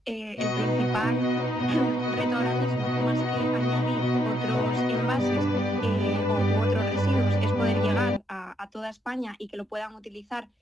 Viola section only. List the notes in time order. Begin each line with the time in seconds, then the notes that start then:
0.40 B3
0.60 D#4
0.80 B3
1.00 D#4
1.20 B3
1.40 D#4
1.60 B3
1.80 D#4
2.00 B3
2.19 D#4
2.39 B3
2.60 D#4
2.80 B3
3.00 D#4
3.20 B3
3.40 D#4
3.60 B3
3.80 D#4
4.00 B3
4.19 D#4
4.39 B3
4.58 D#4
4.78 B3
4.97 D#4
5.17 B3
5.37 D4
5.57 B3
5.77 D4
5.97 B3
6.17 D4
6.37 B3
6.57 D4
6.76 B3
6.96 D4
7.16 B3
7.35 D4
7.56 B3
7.76 D4
7.96 B3